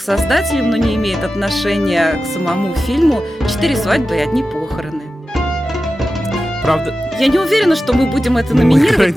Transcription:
0.10 0.17 D4 medium
0.16 0.69 D2 medium
0.16 0.50 E4 medium
0.16 0.77 E5 medium
0.16 frame drum medium
0.50 0.81 D4 medium
0.81 1.86 A1 medium
0.81 1.14 D4 medium
0.81 0.90 D5 medium
0.81 frame drum medium
0.89 0.96 C5 medium
0.95 1.45 D5 medium
1.14 1.47 E4 medium
1.14 frame drum medium
1.45 1.97 D4 medium
1.45 1.95 D5 medium
1.93 2.46 C4 medium
1.93 2.77 C5 medium
2.11 2.63 D3 medium
2.11 frame drum medium
2.47 2.79 C4 medium
2.75 3.28 D2 medium
2.75 3.00 B3 medium
2.75 2.84 B4 medium
2.75 frame drum medium
2.83 2.92 C5 medium
2.90 3.43 B4 medium
3.01 3.08 B3 medium
3.12 3.43 A3 medium
3.40 4.45 A1 medium
3.40 3.54 G#4 medium
3.40 frame drum medium
3.45 3.55 F3 medium
3.45 3.50 G#3 medium
3.55 3.74 G#3 medium
3.55 3.89 G#4 medium
3.73 3.80 A3 medium
3.73 frame drum medium
3.82 3.88 G#3 medium
3.88 4.06 A3 medium
3.88 3.98 A4 medium
3.99 4.06 B4 soft
4.05 5.00 A3 medium
4.05 5.02 A4 medium
4.70 5.22 D3 medium
4.70 frame drum medium
5.28 5.36 G#5 medium
5.34 5.87 D2 medium
5.34 5.69 F4 loud
5.34 5.65 F5 medium
5.34 frame drum medium
5.66 5.74 E4 medium
5.66 5.79 E5 medium
5.74 5.81 F4 medium
5.81 5.99 E4 medium
5.81 5.97 E5 medium
5.97 7.03 A1 medium
5.97 6.32 E5 medium
5.97 frame drum medium
6.01 6.07 E4 medium
6.07 6.14 D4 medium
6.15 6.33 E4 medium
6.31 6.65 F4 medium
6.31 6.39 F5 medium
6.31 frame drum medium
6.38 6.45 G#5 medium
6.43 6.64 F5 medium
6.62 7.12 E4 medium
6.62 7.14 E5 medium
7.12 7.61 D4 medium
7.12 7.59 D5 medium
7.28 7.80 D3 medium
7.28 frame drum medium
7.60 7.93 D4 medium
7.60 7.93 D5 medium
7.92 8.44 D2 medium
7.92 8.23 C4 medium
7.92 8.25 C5 medium
7.92 frame drum medium
8.23 8.57 B3 medium
8.23 8.55 B4 medium
8.54 8.91 A1 medium
8.54 8.89 A3 medium
8.54 8.91 A4 medium
8.54 frame drum medium

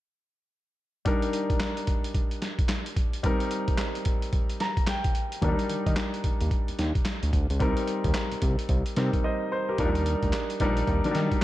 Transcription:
1.05 3.20 G3 medium
1.05 3.20 D4 medium
1.05 3.21 D#4 medium
1.05 3.21 A#4 medium
1.05 kick loud
1.05 closed hi-hat medium
1.22 closed hi-hat medium
1.33 closed hi-hat medium
1.50 kick medium
1.50 closed hi-hat medium
1.60 snare loud
1.60 clap medium
1.60 closed hi-hat medium
1.77 closed hi-hat medium
1.87 kick medium
1.87 closed hi-hat medium
2.04 closed hi-hat medium
2.15 kick medium
2.15 closed hi-hat medium
2.31 closed hi-hat medium
2.42 snare medium
2.42 closed hi-hat medium
2.59 kick medium
2.59 closed hi-hat medium
2.69 snare loud
2.69 clap medium
2.69 closed hi-hat medium
2.86 closed hi-hat soft
2.96 kick medium
2.96 closed hi-hat medium
3.13 closed hi-hat soft
3.23 5.38 G3 medium
3.23 5.38 C4 medium
3.23 5.39 D#4 medium
3.23 5.39 A#4 medium
3.23 kick loud
3.23 closed hi-hat medium
3.40 closed hi-hat medium
3.51 closed hi-hat medium
3.68 kick medium
3.68 closed hi-hat medium
3.78 snare medium
3.78 clap medium
3.78 closed hi-hat medium
3.95 closed hi-hat medium
4.05 kick medium
4.05 closed hi-hat medium
4.22 closed hi-hat medium
4.33 kick medium
4.33 closed hi-hat medium
4.50 closed hi-hat medium
4.60 4.86 A#5 medium
4.60 snare medium
4.60 closed hi-hat medium
4.77 kick medium
4.77 closed hi-hat medium
4.87 5.39 G5 medium
4.87 snare loud
4.87 clap medium
4.87 closed hi-hat medium
5.04 kick medium
5.04 closed hi-hat medium
5.15 closed hi-hat medium
5.32 closed hi-hat soft
5.42 5.56 D#2 loud
5.42 5.50 F#3 medium
5.42 7.57 D4 medium
5.42 7.57 D#4 medium
5.42 7.57 A#4 medium
5.42 kick loud
5.42 closed hi-hat medium
5.48 7.58 G3 medium
5.59 closed hi-hat medium
5.69 5.77 D#3 soft
5.69 closed hi-hat medium
5.86 5.95 D#3 loud
5.86 kick medium
5.86 closed hi-hat medium
5.96 snare loud
5.96 clap medium
5.96 closed hi-hat medium
6.14 closed hi-hat soft
6.24 6.31 D#2 soft
6.24 kick medium
6.24 closed hi-hat medium
6.41 6.50 D#2 medium
6.41 closed hi-hat medium
6.51 kick medium
6.51 closed hi-hat medium
6.68 6.73 D#2 soft
6.68 closed hi-hat soft
6.79 6.93 D#2 medium
6.79 snare medium
6.79 closed hi-hat medium
6.95 kick medium
6.95 closed hi-hat soft
7.05 snare loud
7.05 clap medium
7.05 closed hi-hat medium
7.23 7.32 D2 medium
7.23 closed hi-hat soft
7.33 7.47 D2 medium
7.33 kick medium
7.33 closed hi-hat medium
7.50 7.59 C#2 medium
7.50 closed hi-hat soft
7.59 7.75 C2 loud
7.59 8.94 G3 medium
7.59 8.94 C4 medium
7.59 8.95 D#4 medium
7.59 8.95 A#4 medium
7.59 kick loud
7.59 closed hi-hat medium
7.77 closed hi-hat medium
7.87 closed hi-hat medium
8.04 8.13 D#2 medium
8.04 kick medium
8.04 closed hi-hat medium
8.14 snare loud
8.14 clap medium
8.14 closed hi-hat medium
8.32 8.36 C2 soft
8.32 closed hi-hat soft
8.42 8.56 C2 medium
8.42 kick medium
8.42 closed hi-hat medium
8.59 closed hi-hat medium
8.69 8.84 C2 medium
8.69 kick medium
8.69 closed hi-hat medium
8.86 closed hi-hat medium
8.96 9.11 C3 loud
8.96 9.79 G3 medium
8.96 9.79 C4 medium
8.96 9.78 D#4 soft
8.96 9.25 A#4 medium
8.96 snare medium
8.96 closed hi-hat medium
9.13 kick medium
9.13 closed hi-hat soft
9.24 9.50 C5 medium
9.24 9.50 D#5 medium
9.52 9.68 C5 medium
9.69 9.95 G4 medium
9.69 9.79 A#4 medium
9.78 10.16 D#2 medium
9.78 9.87 F3 medium
9.78 10.38 D4 medium
9.78 10.38 D#4 medium
9.78 10.39 A#4 medium
9.78 kick loud
9.78 closed hi-hat medium
9.85 10.41 G3 medium
9.95 closed hi-hat medium
10.06 closed hi-hat medium
10.23 10.32 D2 medium
10.23 kick medium
10.23 closed hi-hat medium
10.33 snare medium
10.33 clap medium
10.33 closed hi-hat medium
10.50 closed hi-hat soft
10.60 10.83 A#1 medium
10.60 10.90 G3 medium
10.60 10.90 D4 medium
10.60 10.91 D#4 medium
10.60 10.91 A#4 medium
10.60 kick medium
10.60 closed hi-hat medium
10.77 closed hi-hat medium
10.87 11.02 D#2 loud
10.87 kick medium
10.87 closed hi-hat soft
11.04 11.10 F#3 medium
11.04 11.44 D4 medium
11.04 11.44 D#4 medium
11.04 11.44 A#4 medium
11.04 closed hi-hat soft
11.11 11.44 G3 medium
11.11 snare medium
11.11 closed hi-hat medium
11.15 11.29 D#3 loud
11.31 kick medium
11.31 closed hi-hat medium

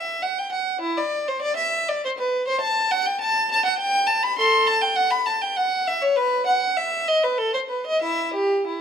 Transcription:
0.00 0.22 E5 medium
0.22 0.38 F#5 loud
0.39 0.53 G5 medium
0.52 0.82 F#5 medium
0.81 0.96 E4 loud
0.98 1.27 D5 medium
1.28 1.43 C5 medium
1.42 1.57 D5 loud
1.57 1.87 E5 loud
1.89 2.03 D5 medium
2.05 2.10 C5 loud
2.18 2.47 B4 loud
2.48 2.62 C5 loud
2.61 2.90 A5 loud
2.91 3.05 F#5 loud
3.06 3.20 G5 loud
3.21 3.49 A5 loud
3.52 3.64 A5 loud
3.66 3.79 F#5 loud
3.78 4.06 G5 loud
4.07 4.21 A5 loud
4.23 4.37 B5 loud
4.38 4.64 A4 loud
4.38 4.66 C6 loud
4.67 4.81 A5 loud
4.81 4.95 G5 loud
4.96 5.10 F#5 loud
5.11 5.25 B5 loud
5.26 5.40 A5 loud
5.42 5.55 G5 medium
5.56 5.86 F#5 loud
5.87 6.01 E5 loud
6.02 6.16 C#5 loud
6.16 6.46 B4 loud
6.47 6.76 F#5 loud
6.77 7.07 E5 loud
7.08 7.22 D#5 loud
7.24 7.38 B4 medium
7.38 7.53 A4 loud
7.54 7.60 C5 medium
7.70 7.85 B4 medium
7.87 8.02 D#5 medium
8.02 8.32 E4 medium
8.02 8.34 E5 medium
8.34 8.66 G4 medium
8.67 8.81 E4 medium

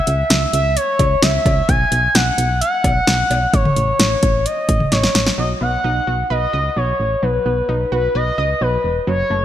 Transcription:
0.00 0.52 E5 loud
0.07 0.23 C#2 loud
0.07 closed hi-hat medium
0.30 0.46 C#2 loud
0.30 snare loud
0.30 closed hi-hat medium
0.53 0.78 C#2 loud
0.53 0.78 E5 medium
0.53 closed hi-hat medium
0.76 1.24 C#5 medium
0.76 closed hi-hat medium
0.99 1.16 C#2 loud
0.99 kick medium
0.99 closed hi-hat medium
0.99 cowbell medium
1.22 1.39 C#2 loud
1.22 1.70 E5 loud
1.22 snare loud
1.22 closed hi-hat medium
1.46 1.62 C#2 loud
1.46 kick loud
1.46 closed hi-hat medium
1.46 cowbell medium
1.68 1.85 B1 loud
1.68 2.16 G#5 loud
1.68 kick loud
1.68 closed hi-hat medium
1.92 2.08 B1 loud
1.92 closed hi-hat medium
2.15 2.31 B1 loud
2.15 2.60 F#5 loud
2.15 snare loud
2.15 closed hi-hat medium
2.38 2.62 B1 loud
2.38 closed hi-hat medium
2.61 3.55 F#5 loud
2.61 closed hi-hat medium
2.84 3.00 B1 loud
2.84 kick medium
2.84 closed hi-hat medium
2.84 cowbell medium
3.07 3.24 B1 loud
3.07 snare loud
3.07 closed hi-hat medium
3.30 3.47 B1 medium
3.30 closed hi-hat medium
3.30 cowbell medium
3.53 3.70 A1 loud
3.53 4.47 C#5 loud
3.53 kick loud
3.53 closed hi-hat medium
3.65 mid tom loud
3.76 3.93 A1 loud
3.76 closed hi-hat medium
3.99 4.16 A1 loud
3.99 snare loud
3.99 closed hi-hat medium
4.23 4.47 A1 medium
4.23 kick loud
4.23 closed hi-hat medium
4.46 4.93 D#5 loud
4.46 closed hi-hat medium
4.69 4.85 A1 loud
4.69 kick medium
4.69 closed hi-hat medium
4.80 mid tom medium
4.92 5.08 A1 loud
4.92 5.27 C#5 medium
4.92 snare medium
4.92 closed hi-hat medium
5.03 snare medium
5.15 5.31 A1 medium
5.15 snare loud
5.15 closed hi-hat medium
5.27 snare medium
5.38 5.54 B1 loud
5.38 5.54 F#3 medium
5.38 5.49 D#5 medium
5.61 5.77 B1 medium
5.61 5.77 B3 medium
5.61 6.27 F#5 medium
5.84 6.00 B1 loud
5.84 6.00 D#4 medium
6.07 6.24 B1 medium
6.07 6.23 F#4 medium
6.30 6.47 B1 loud
6.30 6.46 B4 medium
6.30 6.79 D#5 medium
6.53 6.70 C#2 medium
6.53 6.70 D#5 medium
6.76 6.93 B1 loud
6.76 6.93 F#3 medium
6.76 7.25 C#5 medium
7.00 7.16 A1 medium
7.23 7.39 B1 loud
7.23 7.39 F#3 medium
7.23 7.92 B4 medium
7.46 7.62 B1 loud
7.46 7.62 B3 medium
7.69 7.85 B1 loud
7.69 7.85 D#4 medium
7.92 8.08 B1 loud
7.92 8.08 F#4 medium
7.92 8.14 B4 medium
8.15 8.31 B1 loud
8.15 8.31 B4 medium
8.15 8.63 D#5 loud
8.38 8.54 C#2 medium
8.38 8.54 D#5 medium
8.61 8.77 B1 loud
8.61 8.77 F#3 medium
8.61 8.96 B4 medium
8.84 9.00 E1 medium
9.07 9.24 F#1 loud
9.07 9.23 F#3 medium
9.07 9.44 C#5 medium
9.30 9.44 F#1 loud
9.30 9.44 A3 medium

